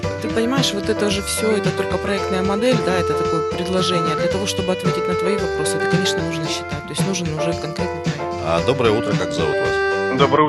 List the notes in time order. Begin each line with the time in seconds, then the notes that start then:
0.03 G1 G2 D4 G4 B4, kick, closed hi-hat, tambourine
0.18 snare
0.25 D#4
0.29 E4, kick, closed hi-hat, tambourine
0.44 B1
0.56 B1 D4 G4 B4, snare, closed hi-hat, tambourine
0.83 G1, kick, closed hi-hat, tambourine
0.96 D4 G4 B4, snare
1.10 D2 F4, kick, closed hi-hat, tambourine
1.37 G2 D4 G4 B4, closed hi-hat, tambourine
1.51 G4
1.64 G2, snare, closed hi-hat, tambourine
1.77 D4 G4 B4
1.91 E1, kick, open hi-hat, tambourine
2.06 A4
2.16 F1 F4 A4 B4, closed hi-hat, tambourine
2.24 C5
2.33 snare
2.44 kick, closed hi-hat, tambourine
2.58 A1 B4
2.70 A1 F4 A4 C5, snare, closed hi-hat, tambourine
2.98 F1, kick, closed hi-hat, tambourine
3.12 F4 A4 C5, snare
3.24 kick, closed hi-hat, tambourine
3.37 F2
3.50 F1 F4 A4 B4 C5, kick, closed hi-hat, tambourine
3.64 F1
3.77 G1 A4, snare, tambourine
3.92 F4 A4 C5, snare
4.04 A1, snare, tambourine
4.17 C2 C5, snare
4.30 G1 G2 D4 G4 B4, kick, closed hi-hat, tambourine
4.58 kick, closed hi-hat, tambourine
4.70 B1
4.83 B1 D4 G4 A4 B4, snare, closed hi-hat, tambourine
5.12 G1, kick, closed hi-hat, tambourine
5.24 D4 G4 B4
5.38 D2 G4, kick, closed hi-hat, tambourine
5.63 G2 D4 G4 B4, closed hi-hat, tambourine
5.80 G4
5.90 G2, snare, closed hi-hat, tambourine
6.04 D4 G4 A4
6.18 E1 E4, kick, open hi-hat, tambourine
6.33 snare
6.43 F1 F4 A4 C5, closed hi-hat, tambourine
6.71 kick, closed hi-hat, tambourine
6.84 A1
6.97 A1 F4 A4 B4, snare, closed hi-hat, tambourine
7.25 F1, kick, closed hi-hat, tambourine
7.37 F4 A4 D5, snare
7.52 C2, kick, closed hi-hat, tambourine
7.78 F2 F4 A4 B4, kick, closed hi-hat, tambourine
8.04 F2, snare, closed hi-hat, tambourine
8.18 F4 A4 C5
8.32 F#1, open hi-hat, tambourine
8.46 snare
8.57 G1 G2 D4 G4 B4, kick, closed hi-hat, tambourine
8.74 snare
8.85 D4, kick, closed hi-hat, tambourine
8.98 B1
9.11 B1 D4 G4 B4, snare, closed hi-hat, tambourine
9.38 G1 G4, kick, closed hi-hat, tambourine
9.52 D4 G4 D5
9.65 D2, kick, closed hi-hat, tambourine
9.91 G2 D4 G4 B4, closed hi-hat, tambourine
10.17 G2 E4, snare, closed hi-hat, tambourine
10.32 D4 G4 B4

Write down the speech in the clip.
и так Ты далее? понимаешь, вот это же все, это только проектная модель, да, это такое предложение. А Для того, чтобы ответить на твои вопросы, это, конечно, нужно считать. То есть нужен уже конкретный проект. А, доброе утро, как зовут вас? Доброе